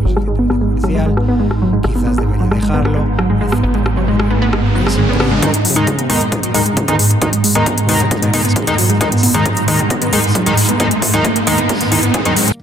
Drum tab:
HH |----------------|----------------|----------------|xxoxxxoxxxoxxxox|
SD |-r--r--r--r--r--|r--r--r--r--r--r|--r--r--r--r--r-|----------------|
BD |----------------|----------------|----------------|o---o---o---o---|

HH |xxoxxxoxxxoxxxox|xxoxxxoxxxoxxxox|xxoxxxoxxxoxxxox|
SD |----------------|----------------|----------------|
BD |o---o---o---o---|o---o---o---o---|o-o-o---o---o---|